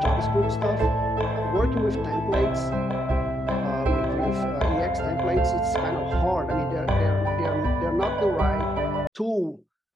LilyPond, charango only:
\new Staff \with { instrumentName = "Charango" } { \time 3/4 \key a \minor \tempo 4 = 79 <e' a' e'' a''>8 <e' a' e'' a''>16 <e' a' a''>16 <e' a' c'' e'' a''>8 <e' a' e'' a''>16 <e' a' a''>16 <e' a' e'' a''>8 <e' a' e'' a''>16 <e' a' a''>16 | <e' g' c'' e'' g''>8 <e' c'' e'' g''>16 <e' c'' g''>16 <e' c'' e'' g''>8 <e' c'' e'' g''>16 <e' c'' g''>16 <e' g' c'' e'' g''>8 <e' c'' e'' g''>16 <e' c'' g''>16 | <a' c'' f''>8 <a' c'' f''>16 <c'' f''>16 <a' c'' f''>8 <a' c'' f''>16 <c'' f''>16 <a' c'' f''>8 <a' c'' f''>16 <c'' f''>16 | <g' b' d'' g'' b''>8 <b' d'' g'' b''>16 <b' d'' b''>16 <b' d'' g'' b''>8 <b' d'' g'' b''>16 <b' d'' b''>16 <g' b' d'' g'' b''>8 <b' d'' g'' b''>16 <b' d'' b''>16 | }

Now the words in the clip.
JavaScript stuff. Working with templates, uh, with, with uh, EEX templates, it's kind of hard. I mean, they're they're they're they're not the right tool